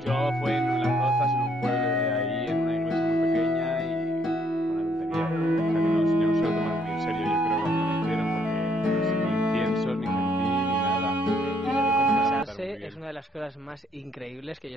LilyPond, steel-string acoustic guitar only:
\new Staff \with { instrumentName = "Steel-string acoustic guitar" } { \time 3/4 \key e \major \tempo 4 = 74 b,8 <b e' fis'>8 b,8 cis'8 <b cis' fis'>4 | e8 <b e' fis'>8 b8 e'8 <b e' fis'>4 | e8 e'4 <b e' gis'>4 b8 | e8 cis'4 <a cis' a'>4 a8 |
fis,8 cis'4 <a cis' gis'>4 a8 | }